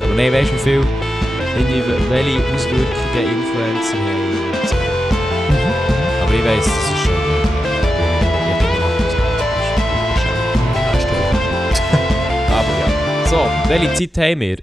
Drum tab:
CC |----------------|----------------|----------------|x---------------|
RD |----------------|----------------|----------------|----x---x---x---|
HH |x-o-x-o-x-o---o-|x-o-x-o-x-o-x-o-|----------------|--o-p-o-p-o-p-o-|
SD |----o-------o---|----o-------o---|------------o-oo|----o-------o---|
BD |o---o---o---o---|o---o---o---o---|----------------|o---o---o---o---|

CC |----------------|----------------|----------------|----------------|
RD |x---x---x---x---|x---x---x---x---|x---x---x---x---|x---x---x---x---|
HH |p-o-p-o-p-o-p-o-|p-o-p-o-p-o-p-o-|p-o-p-o-p-o-p-o-|p-o-p-o-p-o-p-o-|
SD |----o-------o---|----o-------o---|----o-------o---|----o-------o---|
BD |o---o---o---o---|o---o---o---o-o-|----o---o---o---|o---o---o---o---|

CC |----------------|
RD |x---x---x---x---|
HH |p-o-p-o-p-o-p-o-|
SD |----o-------o---|
BD |o---o---o---o---|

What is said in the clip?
Aber nein, weißt du, wie viel, welche Auswirkungen Influencer haben und so. Mhm, mhm. Aber ich weiss, das ist schon mehrere Jahre her. Aber ich habe hab dann nicht mal gewusst, wer er ist. Hure beschämend. Ja, ist doch Aber ja. egal. Aber ja. So, welche Zeit haben wir?